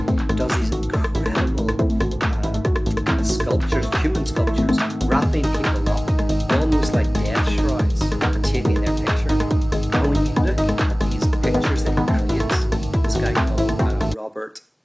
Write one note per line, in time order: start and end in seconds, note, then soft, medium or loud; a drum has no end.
0.00 5.21 G#2 medium
0.00 5.21 D#3 medium
0.08 0.13 E3 medium
0.08 0.13 A3 medium
0.08 0.13 C4 loud
0.08 0.14 F#4 medium
0.08 kick loud
0.08 closed hi-hat medium
0.19 clap soft
0.19 closed hi-hat soft
0.29 0.45 A1 medium
0.29 0.35 A3 medium
0.29 cross-stick medium
0.29 open hi-hat loud
0.40 closed hi-hat medium
0.51 0.55 E4 loud
0.51 kick loud
0.51 clap loud
0.51 closed hi-hat medium
0.61 0.65 A3 medium
0.61 closed hi-hat soft
0.72 0.88 A1 medium
0.72 0.78 F#4 medium
0.72 open hi-hat loud
0.83 closed hi-hat soft
0.93 0.99 A3 medium
0.93 kick loud
0.93 cross-stick medium
0.93 closed hi-hat medium
1.04 cross-stick loud
1.04 closed hi-hat soft
1.15 1.31 A1 loud
1.15 1.19 E4 loud
1.15 open hi-hat loud
1.26 1.30 A3 medium
1.26 cross-stick medium
1.26 closed hi-hat soft
1.36 1.42 E3 loud
1.36 1.42 A3 medium
1.36 1.42 C4 loud
1.36 1.42 F#4 medium
1.36 kick loud
1.36 clap loud
1.36 closed hi-hat medium
1.47 closed hi-hat soft
1.58 1.74 A1 medium
1.58 1.64 A3 medium
1.58 open hi-hat loud
1.69 cross-stick loud
1.69 closed hi-hat medium
1.79 1.85 E3 medium
1.79 1.85 A3 medium
1.79 1.85 C4 loud
1.79 1.83 E4 loud
1.79 kick loud
1.79 closed hi-hat medium
1.90 1.94 A3 medium
1.90 closed hi-hat soft
2.01 2.17 A1 loud
2.01 2.06 F#4 medium
2.01 cross-stick loud
2.01 open hi-hat loud
2.12 closed hi-hat medium
2.22 2.28 A3 medium
2.22 kick loud
2.22 clap loud
2.22 closed hi-hat medium
2.33 closed hi-hat soft
2.43 2.59 A1 medium
2.43 2.47 E4 loud
2.43 open hi-hat loud
2.54 2.58 A3 medium
2.54 closed hi-hat soft
2.65 2.71 F#4 medium
2.65 kick loud
2.65 cross-stick medium
2.65 closed hi-hat medium
2.76 cross-stick loud
2.76 closed hi-hat medium
2.86 3.02 A1 loud
2.86 2.92 A3 medium
2.86 open hi-hat loud
2.97 cross-stick medium
2.97 closed hi-hat soft
3.08 3.13 E3 medium
3.08 3.13 A3 medium
3.08 3.13 C4 loud
3.08 3.12 E4 loud
3.08 kick loud
3.08 clap loud
3.08 closed hi-hat medium
3.19 3.22 A3 medium
3.19 closed hi-hat medium
3.29 3.45 A1 medium
3.29 3.35 F#4 medium
3.29 open hi-hat loud
3.40 cross-stick loud
3.40 closed hi-hat medium
3.51 3.56 E3 loud
3.51 3.56 A3 medium
3.51 3.56 C4 loud
3.51 kick loud
3.51 closed hi-hat medium
3.62 clap soft
3.62 open hi-hat medium
3.72 3.88 A1 medium
3.72 3.76 E4 loud
3.72 cross-stick medium
3.72 open hi-hat loud
3.83 3.87 A3 medium
3.83 closed hi-hat medium
3.94 3.99 F#4 medium
3.94 kick loud
3.94 clap loud
3.94 closed hi-hat medium
4.04 closed hi-hat medium
4.15 4.31 A1 medium
4.15 4.21 A3 medium
4.15 open hi-hat loud
4.26 closed hi-hat medium
4.36 4.40 E4 loud
4.36 kick loud
4.36 cross-stick medium
4.36 closed hi-hat medium
4.47 4.51 A3 medium
4.47 cross-stick medium
4.47 closed hi-hat medium
4.58 4.74 A1 loud
4.58 4.66 E3 medium
4.58 4.66 A3 medium
4.58 4.60 A3 medium
4.58 4.66 C4 medium
4.58 open hi-hat loud
4.69 4.74 E3 loud
4.69 4.74 A3 medium
4.69 4.74 A3 loud
4.69 4.74 C4 loud
4.69 cross-stick medium
4.69 closed hi-hat medium
4.79 4.82 A3 medium
4.79 clap loud
4.79 closed hi-hat medium
4.90 closed hi-hat medium
5.01 5.17 A1 medium
5.01 5.03 B3 medium
5.01 open hi-hat loud
5.12 5.20 E3 medium
5.12 5.15 A3 medium
5.12 5.20 A3 medium
5.12 5.20 C4 medium
5.12 cross-stick medium
5.12 open hi-hat medium
5.22 14.15 G#2 medium
5.22 5.27 D#3 loud
5.22 14.15 D#3 medium
5.22 5.28 G#3 medium
5.22 5.27 G#3 medium
5.22 5.27 B3 loud
5.22 kick loud
5.22 cross-stick medium
5.22 closed hi-hat medium
5.22 ride medium
5.33 closed hi-hat medium
5.33 ride medium
5.43 5.59 G#1 loud
5.43 5.47 D#4 loud
5.43 open hi-hat loud
5.43 ride medium
5.54 5.58 G#3 medium
5.54 cross-stick medium
5.54 closed hi-hat medium
5.54 ride medium
5.65 5.71 D#4 medium
5.65 kick loud
5.65 clap loud
5.65 closed hi-hat medium
5.65 ride medium
5.76 closed hi-hat medium
5.76 ride medium
5.86 6.02 G#1 medium
5.86 5.92 G#3 medium
5.86 cross-stick medium
5.86 open hi-hat loud
5.86 ride medium
5.97 closed hi-hat medium
5.97 ride medium
6.08 6.12 D#4 loud
6.08 kick loud
6.08 closed hi-hat medium
6.08 ride medium
6.19 6.22 G#3 medium
6.19 cross-stick medium
6.19 closed hi-hat medium
6.19 ride medium
6.29 6.45 G#1 loud
6.29 6.35 D#4 medium
6.29 open hi-hat loud
6.29 ride medium
6.40 closed hi-hat medium
6.40 ride medium
6.51 6.56 D#3 medium
6.51 6.56 G#3 medium
6.51 6.56 B3 loud
6.51 kick loud
6.51 cross-stick medium
6.51 clap loud
6.51 closed hi-hat medium
6.51 ride medium
6.62 closed hi-hat medium
6.62 ride medium
6.72 6.88 G#1 medium
6.72 6.76 D#4 loud
6.72 open hi-hat loud
6.72 ride medium
6.83 6.87 G#3 medium
6.83 cross-stick medium
6.83 closed hi-hat medium
6.83 ride medium
6.94 6.99 D#3 loud
6.94 6.99 G#3 medium
6.94 6.99 B3 loud
6.94 6.99 D#4 medium
6.94 kick loud
6.94 closed hi-hat medium
6.94 ride medium
7.04 closed hi-hat medium
7.04 ride medium
7.15 7.31 G#1 loud
7.15 7.21 G#3 medium
7.15 cross-stick medium
7.15 open hi-hat loud
7.15 ride medium
7.26 closed hi-hat medium
7.26 ride medium
7.36 7.40 D#4 loud
7.36 kick loud
7.36 clap loud
7.36 closed hi-hat medium
7.36 ride medium
7.47 7.51 G#3 medium
7.47 cross-stick medium
7.47 closed hi-hat medium
7.47 ride medium
7.58 7.74 G#1 loud
7.58 7.64 D#4 medium
7.58 open hi-hat loud
7.58 ride medium
7.69 closed hi-hat medium
7.69 ride medium
7.79 7.85 G#3 medium
7.79 kick loud
7.79 cross-stick medium
7.79 closed hi-hat medium
7.79 ride medium
7.90 closed hi-hat medium
7.90 ride medium
8.01 8.17 G#1 loud
8.01 8.05 D#4 loud
8.01 open hi-hat loud
8.01 ride medium
8.12 8.15 G#3 medium
8.12 cross-stick medium
8.12 closed hi-hat medium
8.12 ride medium
8.22 8.27 D#3 medium
8.22 8.27 G#3 medium
8.22 8.27 B3 loud
8.22 8.28 D#4 medium
8.22 kick loud
8.22 clap loud
8.22 closed hi-hat medium
8.22 ride medium
8.33 closed hi-hat medium
8.33 ride medium
8.44 8.59 G#1 medium
8.44 8.49 G#3 medium
8.44 cross-stick medium
8.44 open hi-hat loud
8.44 ride medium
8.54 closed hi-hat medium
8.54 ride medium
8.65 8.70 D#3 loud
8.65 8.70 G#3 medium
8.65 8.70 B3 loud
8.65 8.69 D#4 loud
8.65 kick loud
8.65 closed hi-hat medium
8.65 ride medium
8.76 8.80 G#3 medium
8.76 cross-stick medium
8.76 closed hi-hat medium
8.76 ride medium
8.86 9.02 G#1 medium
8.86 8.92 D#4 medium
8.86 open hi-hat loud
8.86 ride medium
8.97 closed hi-hat medium
8.97 ride medium
9.08 9.14 G#3 medium
9.08 kick loud
9.08 cross-stick medium
9.08 clap loud
9.08 closed hi-hat medium
9.08 ride medium
9.19 closed hi-hat medium
9.19 ride medium
9.29 9.45 G#1 medium
9.29 9.33 D#4 loud
9.29 open hi-hat loud
9.29 ride medium
9.40 9.44 G#3 medium
9.40 cross-stick medium
9.40 closed hi-hat medium
9.40 ride medium
9.51 9.56 D#4 medium
9.51 kick loud
9.51 closed hi-hat medium
9.51 ride medium
9.62 closed hi-hat medium
9.62 ride medium
9.72 9.88 G#1 loud
9.72 9.78 G#3 medium
9.72 cross-stick medium
9.72 open hi-hat loud
9.72 ride medium
9.83 closed hi-hat medium
9.83 ride soft
9.93 9.99 D#3 medium
9.93 9.99 G#3 medium
9.93 9.99 B3 loud
9.93 9.97 D#4 loud
9.93 kick loud
9.93 clap loud
9.93 closed hi-hat medium
9.93 ride medium
10.04 10.08 G#3 medium
10.04 cross-stick medium
10.04 closed hi-hat medium
10.04 ride medium
10.15 10.31 G#1 medium
10.15 10.21 D#4 medium
10.15 open hi-hat loud
10.15 ride medium
10.26 closed hi-hat medium
10.26 ride medium
10.36 10.42 D#3 loud
10.36 10.42 G#3 medium
10.36 10.42 B3 loud
10.36 kick loud
10.36 cross-stick medium
10.36 closed hi-hat medium
10.36 ride medium
10.47 closed hi-hat medium
10.47 ride medium
10.58 10.74 G#1 loud
10.58 10.62 D#4 loud
10.58 open hi-hat loud
10.58 ride medium
10.69 10.72 G#3 medium
10.69 cross-stick medium
10.69 closed hi-hat medium
10.69 ride medium
10.79 10.85 D#4 medium
10.79 kick loud
10.79 clap loud
10.79 closed hi-hat medium
10.79 ride medium
10.90 closed hi-hat medium
10.90 ride medium
11.01 11.17 G#1 medium
11.01 11.06 G#3 medium
11.01 cross-stick medium
11.01 open hi-hat loud
11.01 ride medium
11.11 closed hi-hat medium
11.11 ride medium
11.22 11.26 D#4 loud
11.22 kick loud
11.22 closed hi-hat medium
11.22 ride medium
11.33 11.37 G#3 medium
11.33 cross-stick medium
11.33 closed hi-hat medium
11.33 ride medium
11.43 11.59 G#1 loud
11.43 11.52 D#3 medium
11.43 11.52 G#3 medium
11.43 11.52 B3 medium
11.43 11.49 D#4 medium
11.43 open hi-hat loud
11.43 ride medium
11.54 11.60 D#3 loud
11.54 11.60 G#3 medium
11.54 11.60 B3 loud
11.54 closed hi-hat medium
11.54 ride medium
11.65 11.71 G#3 medium
11.65 kick loud
11.65 cross-stick medium
11.65 clap loud
11.65 closed hi-hat medium
11.65 ride medium
11.76 closed hi-hat medium
11.76 ride medium
11.86 12.02 G#1 medium
11.86 11.90 D#4 loud
11.86 open hi-hat loud
11.86 ride medium
11.97 12.06 D#3 medium
11.97 12.01 G#3 medium
11.97 12.06 G#3 medium
11.97 12.06 B3 medium
11.97 cross-stick medium
11.97 open hi-hat medium
11.97 ride medium
12.08 12.13 E3 loud
12.08 12.14 A3 medium
12.08 12.13 A3 medium
12.08 12.13 C4 loud
12.08 kick loud
12.08 cross-stick medium
12.08 closed hi-hat medium
12.08 ride medium
12.19 closed hi-hat soft
12.19 ride medium
12.29 12.45 A1 loud
12.29 12.33 E4 loud
12.29 open hi-hat loud
12.29 ride medium
12.40 12.44 A3 medium
12.40 cross-stick medium
12.40 closed hi-hat medium
12.40 ride medium
12.51 12.56 F#4 medium
12.51 kick loud
12.51 clap loud
12.51 closed hi-hat medium
12.51 ride medium
12.61 closed hi-hat soft
12.61 ride medium
12.72 12.88 A1 medium
12.72 12.78 A3 medium
12.72 cross-stick medium
12.72 open hi-hat loud
12.72 ride medium
12.83 closed hi-hat soft
12.83 ride medium
12.93 12.97 E4 loud
12.93 kick loud
12.93 closed hi-hat medium
12.93 ride medium
13.04 13.08 A3 medium
13.04 cross-stick medium
13.04 closed hi-hat medium
13.04 ride medium
13.15 13.31 A1 loud
13.15 13.21 F#4 medium
13.15 open hi-hat loud
13.15 ride medium
13.26 closed hi-hat soft
13.26 ride medium
13.36 13.42 E3 medium
13.36 13.42 A3 medium
13.36 13.42 C4 loud
13.36 kick loud
13.36 cross-stick medium
13.36 clap loud
13.36 closed hi-hat medium
13.36 ride medium
13.47 closed hi-hat soft
13.47 ride medium
13.58 13.74 A1 medium
13.58 13.62 E4 loud
13.58 open hi-hat loud
13.58 ride medium
13.69 13.72 A3 medium
13.69 cross-stick medium
13.69 closed hi-hat medium
13.69 ride medium
13.79 13.85 E3 loud
13.79 13.85 A3 medium
13.79 13.85 C4 loud
13.79 13.85 F#4 medium
13.79 kick loud
13.79 closed hi-hat medium
13.79 ride medium
13.90 closed hi-hat soft
13.90 ride medium
14.01 14.15 A1 medium
14.01 14.06 A3 medium
14.01 cross-stick medium
14.01 open hi-hat loud
14.01 ride medium
14.12 closed hi-hat soft
14.12 ride medium